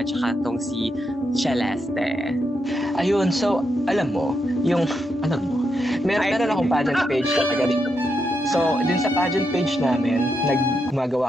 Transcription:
0.00 felt piano D4
0.14 felt piano B3
0.27 felt piano D4
0.41 felt piano C#4
0.54 felt piano D4
0.67 felt piano D4
0.81 felt piano D4
0.94 felt piano D4
1.08 felt piano C#4
1.21 felt piano B3
1.35 felt piano C#4
1.48 felt piano B3
1.61 felt piano D4
1.75 felt piano E4
1.88 felt piano D4
2.01 felt piano C#4
2.15 felt piano D4
2.28 felt piano B3
2.41 felt piano D4
2.55 felt piano C#4
2.69 felt piano D4
2.82 felt piano D4
2.96 felt piano D4
3.09 felt piano D4
3.23 felt piano C#4
3.36 felt piano B3
3.49 felt piano C#4
3.63 felt piano B3
3.76 felt piano D4
3.90 felt piano E4
4.03 felt piano D4
4.16 felt piano C#4
4.30 felt piano D4
4.43 felt piano B3
4.56 felt piano D4
4.70 felt piano C#4
4.83 felt piano D4
4.97 felt piano D4
5.10 felt piano D4
5.23 felt piano D4
5.37 felt piano C#4
5.50 felt piano B3
5.64 felt piano C#4
5.77 felt piano B3
5.90 felt piano D4
6.03 felt piano E4
6.17 felt piano D4
6.30 felt piano C#4
6.43 felt piano D4
6.57 felt piano B3
6.71 felt piano D4
6.84 felt piano C#4
6.98 felt piano D4
7.10 felt piano D4
7.24 felt piano D4, violin section D5
7.37 felt piano D4
7.51 felt piano C#4
7.64 felt piano B3
7.77 felt piano C#4
7.91 felt piano B3
7.97 violin section A5
8.04 felt piano D4, violin section G#5
8.18 felt piano E4
8.31 felt piano D4
8.44 felt piano C#4
8.58 felt piano D4
8.71 felt piano B3
8.84 felt piano D4, violin section F#5
8.98 felt piano C#4
9.11 felt piano D4
9.25 felt piano D4
9.38 felt piano D4, violin section D5
9.51 felt piano D4
9.65 felt piano C#4
9.78 felt piano B3
9.91 felt piano C#4
10.05 felt piano B3
10.18 felt piano D4, violin section G#5
10.32 felt piano E4
10.45 felt piano D4
10.58 felt piano C#4
10.72 felt piano D4
10.85 felt piano B3

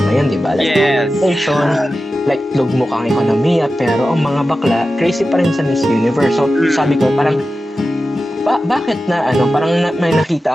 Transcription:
Already playing: steel-string acoustic guitar G#2 D#3 A#3, nylon-string guitar D#5
0.00 steel-string acoustic guitar C4 D#4 G#4
0.19 steel-string acoustic guitar A#3 C4 D#4 G#4
0.57 steel-string acoustic guitar A#3 C4 D#4 G#4
0.74 steel-string acoustic guitar C#3 G#3 D#4 F4 G#4, nylon-string guitar G#4
1.13 steel-string acoustic guitar G#3 D#4 F4 G#4
1.53 steel-string acoustic guitar C#3 G#3 D#4 F4 G#4
1.91 steel-string acoustic guitar G#3 D#4 F4 G#4
2.12 steel-string acoustic guitar D#4 F4 G#4
2.51 steel-string acoustic guitar D#4 F4 G#4
2.68 steel-string acoustic guitar G#3 D#4 F4 G#4
3.09 steel-string acoustic guitar C#3 G#3 D#4 F4 G#4, nylon-string guitar G#4
3.29 steel-string acoustic guitar D#4 F4 G#4
3.70 steel-string acoustic guitar D#4 F4 G#4
3.87 steel-string acoustic guitar A#3 C#4 F4 G#4, nylon-string guitar A#4
4.25 steel-string acoustic guitar A#3 C#4 F4 G#4
4.65 steel-string acoustic guitar A#3 C#4 F4 G#4, nylon-string guitar C#5
5.03 steel-string acoustic guitar A#3 C#4 F4 G#4
5.25 steel-string acoustic guitar C#4 F4 G#4
5.44 nylon-string guitar C#5
5.65 steel-string acoustic guitar C#4 F4 G#4
5.82 steel-string acoustic guitar A#3 C#4 F4 G#4, nylon-string guitar A#4
6.20 steel-string acoustic guitar A#3 C#4 F4 G#4, nylon-string guitar G#4
6.42 steel-string acoustic guitar C#4 F4 G#4
6.82 steel-string acoustic guitar C#4 F4 G#4
7.00 steel-string acoustic guitar C#3 G#3 D#4 F4 G#4, nylon-string guitar G#4
7.38 steel-string acoustic guitar G#3 D#4 F4 G#4
7.77 steel-string acoustic guitar C#3 G#3 D#4 F4 G#4
8.15 steel-string acoustic guitar G#3 D#4 F4 G#4
8.37 steel-string acoustic guitar D#4 F4 G#4
8.75 steel-string acoustic guitar D#4 F4 G#4
8.93 steel-string acoustic guitar G#3 D#4 F4 G#4
9.32 steel-string acoustic guitar C#3 G#3 D#4 F4 G#4, nylon-string guitar G#4
9.54 steel-string acoustic guitar D#4 F4 G#4
9.91 steel-string acoustic guitar D#4 F4 G#4
10.10 steel-string acoustic guitar G#2 D#3 A#3 C4 D#4 G#4, nylon-string guitar A#4

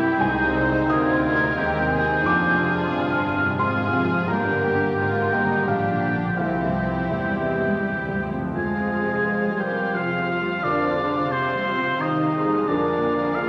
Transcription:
Already playing: felt piano C2 G2 G3 D5 G5 A#5 C6, cello section C2, double bass section C2, harp C3 D4 E4 G4 C5, violin section E4 G4, viola section E4, clarinet E4, flute section G6
0.00 felt piano E4
0.20 double bass section C2, cello section C2, felt piano C2 G#5, harp C3, french horn section G#3, viola section C4, clarinet D#4, violin section D#4 G#4
0.44 felt piano C3
0.52 harp C4, violin section C5
0.68 felt piano D#4
0.89 double bass section D2, cello section D2, felt piano C3 D#6, french horn section D#4, harp D#4, violin section F4 A#4, flute section G#6
1.12 felt piano C5
1.24 flute section G#6
1.34 felt piano C3
1.56 double bass section D#2, cello section D#2, felt piano G#3, viola section C4, clarinet C4, harp D#4, violin section G4, flute section G6
1.80 felt piano C3
1.92 harp C4, violin section G#4
2.03 felt piano D#4
2.24 double bass section F1, felt piano F2 D6, cello section F2, harp F2, viola section A#3, french horn section D4, violin section F4 G#4
2.47 felt piano C3
2.59 viola section G#3, harp C4
2.70 felt piano F4
2.92 double bass section G1, cello section G2, felt piano C3, viola section F3, harp F4, flute section F6
3.14 felt piano C5
3.26 viola section F3, harp G#4
3.36 felt piano C3
3.58 double bass section G#1, cello section G#2, felt piano G#3 C6, french horn section C4, clarinet F4, harp F4, violin section F4 G#4, flute section F6
3.81 felt piano C3
3.93 french horn section F3, harp C4, felt piano F5
4.05 felt piano F4
4.28 double bass section G1, felt piano G2 A#5, cello section G2, viola section G3, french horn section A#3, violin section D4 A#4, clarinet G4, flute section G6
4.50 felt piano D3
4.63 harp A#3, violin section G4
4.74 felt piano D4
4.97 double bass section G#1, cello section G#2, felt piano D3, viola section A#3, violin section F4 A#4, harp D5
5.21 felt piano G4
5.32 french horn section G3, violin section D#4, harp A#4, felt piano G5
5.44 felt piano D3
5.68 double bass section A#1, cello section A#2, french horn section F3, felt piano G3 F5, violin section D4 G4, viola section D4, harp D4
5.91 felt piano D3
6.15 felt piano D4
6.37 felt piano C2 F5, double bass section C2, harp C3, cello section C3, french horn section F3, viola section C4, violin section E4 G4, clarinet G4, flute section G6
6.64 felt piano G2
6.76 harp C4
6.87 felt piano C4
7.11 double bass section E2, felt piano G2 E5, french horn section E3, cello section G3, clarinet G4, flute section G6
7.36 felt piano G4
7.48 cello section G#3, harp C4
7.61 felt piano G2
7.84 double bass section D2, cello section G3, felt piano G3
8.08 felt piano G2
8.21 cello section F3, harp C4
8.33 felt piano C4
8.39 harp F2
8.43 harp F3
8.48 harp C4
8.52 felt piano F2, cello section G#3, harp F4, french horn section F4, violin section F4 C5 F5, viola section G#4, oboe G#5
8.57 clarinet G#4
8.79 felt piano C4
8.92 french horn section G#4
9.02 felt piano C3
9.25 felt piano C4, french horn section C5
9.48 felt piano G3
9.58 cello section G3, clarinet G4, viola section G4, french horn section A#4, oboe G5
9.71 felt piano C4
9.94 felt piano C3, cello section F3, clarinet F4, viola section F4, french horn section G#4, oboe F5
10.18 felt piano C4
10.29 french horn section G4
10.42 felt piano G3
10.62 felt piano F2, cello section D3, viola section D4, clarinet D4, french horn section A#4, oboe D5
10.87 felt piano C4
10.97 french horn section G#4
11.10 felt piano C3
11.31 cello section C3, clarinet C4, viola section C4, felt piano C4, french horn section G4, oboe C5
11.55 felt piano G3
11.68 french horn section F4
11.78 felt piano C4
12.00 felt piano C3, cello section D#3, clarinet D#4, viola section D#4, french horn section G4, oboe D#5
12.24 felt piano C4
12.35 french horn section G#4
12.46 felt piano G3
12.50 harp F2
12.55 harp G#3
12.59 harp A#3
12.63 harp F4
12.67 felt piano F2, cello section D3, clarinet D4, viola section D4, violin section G#4 A#4 F5, french horn section A#4, oboe D5
12.93 felt piano A#3
13.15 felt piano F3
13.35 cello section F3, felt piano A#3, clarinet F4, viola section F4, french horn section G#4, oboe F5

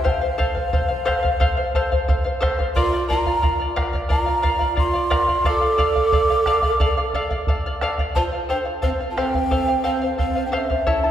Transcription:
0.04 charango A4 C5 F5, quena G5, bombo low
0.10 quena F5
0.21 charango C5 F5
0.38 charango A4 C5 F5, bombo low
0.55 charango C5 F5, bombo low
0.73 charango A4 C5 F5, bombo low
0.88 charango C5 F5
1.05 charango A4 C5 F5, bombo rim, bombo low
1.23 charango C5 F5, bombo low
1.40 charango A4 C5 F5, bombo low
1.57 charango C5 F5
1.74 charango A4 C5 F5, bombo low
1.92 charango C5 F5, bombo low
2.08 charango A4 C5 F5, bombo low
2.24 charango C5 F5
2.41 charango A4 C5 F5, bombo rim, bombo low
2.59 charango C5 F5, bombo low
2.75 pan flute F4, charango A#4 D5 F5, quena C6, bombo low
2.93 charango D5 F5
3.09 pan flute F4, charango A#4 D5 F5, quena A#5, bombo low
3.26 charango D5 F5, bombo low
3.42 charango A#4 D5 F5, bombo low
3.60 charango D5 F5
3.76 charango A#4 D5 F5, bombo rim, bombo low
3.93 charango D5 F5, bombo low
4.09 pan flute F4, charango A#4 D5 F5, quena A#5, bombo low
4.26 charango D5 F5
4.42 charango A#4 D5 F5, bombo low
4.59 charango D5 F5, bombo low
4.76 pan flute F4, charango A#4 D5 F5, quena C6, bombo low
4.93 charango D5 F5
5.10 charango A#4 D5 F5, bombo rim, bombo low
5.28 charango D5 F5, bombo low
5.45 charango A4 D5 F5, pan flute A4, quena D6, bombo low
5.61 charango D5 F5
5.78 charango A4 D5 F5, bombo low
5.95 charango D5 F5, bombo low
6.12 charango A4 D5 F5, bombo low
6.30 charango D5 F5
6.46 charango A4 D5 F5, bombo rim, bombo low
6.62 charango D5 F5, bombo low
6.80 charango A4 D5 F5, bombo low
6.97 charango D5 F5
7.13 charango A4 D5 F5, bombo low
7.30 charango D5 F5, bombo low
7.47 charango A4 D5 F5, bombo low
7.66 charango D5 F5
7.81 charango A4 D5 F5, bombo rim
7.98 charango D5 F5, bombo low
8.15 pan flute F4, charango A4 C5 F5, quena A5, bombo low
8.33 charango C5 F5
8.49 pan flute D4, charango A4 C5 F5, quena G5
8.65 charango C5 F5
8.82 pan flute C4, charango A4 C5 F5, quena F5, bombo low
9.00 charango C5 F5
9.11 pan flute F4, quena A5
9.17 pan flute C4, charango A4 C5 F5, quena G5, bombo rim, bombo low
9.34 charango C5 F5, bombo low
9.51 charango A4 C5 F5, bombo low
9.68 charango C5 F5
9.84 pan flute C4, charango A4 C5 F5, quena F5
10.02 charango C5 F5
10.18 pan flute C4, charango A4 C5 F5, quena F5, bombo low
10.35 charango C5 F5
10.46 pan flute D4, quena G5
10.52 pan flute C#4, charango A4 C5 F5, quena F5, bombo rim
10.57 quena E5
10.70 charango C5 F5, bombo low
10.87 charango E4 A4 C#5 E5 A5, bombo low
11.04 charango E4 A4 A5

